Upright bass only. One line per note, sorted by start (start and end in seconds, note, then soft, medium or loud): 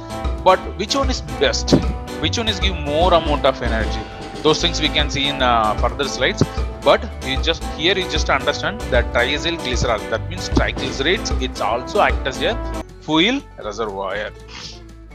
0.00 0.19 A1 loud
0.64 0.85 D2 loud
0.89 1.03 C2 medium
1.03 1.24 A1 medium
1.28 1.41 A#1 medium
1.44 1.77 B1 loud
2.23 2.43 F#2 loud
2.47 2.60 E2 loud
2.62 2.83 D2 medium
2.87 2.99 G#1 medium
3.01 3.18 A1 medium
3.26 3.36 A1 medium
3.65 3.76 A1 loud
3.80 3.97 A1 loud
4.59 4.93 A1 loud
5.38 5.59 C2 loud
5.63 5.78 B1 medium
5.78 6.12 A1 medium
6.17 6.51 A1 loud
6.97 7.17 D2 medium
7.21 7.36 C2 medium
7.36 7.57 A1 medium
7.61 7.74 A#1 medium
7.76 8.10 B1 loud
8.16 8.56 F#1 medium
8.56 8.76 A1 loud
8.81 8.93 B1 medium
8.94 9.28 D2 medium
9.35 9.68 B1 loud
9.73 10.07 F#1 medium
10.13 10.33 G1 loud
10.37 10.50 A1 medium
10.52 10.73 A1 loud
10.77 10.89 G#1 medium
10.92 11.25 A1 loud
11.70 12.04 E2 loud
12.09 12.30 D2 medium
12.34 12.47 G#1 medium
12.49 12.81 A1 loud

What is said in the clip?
But which one is best? Which one is give more amount of energy? Those things we can see in uh, further slides. But you just here you just understand that triacyl glycerol. That means triglycerides. It's also act as a fuel reservoir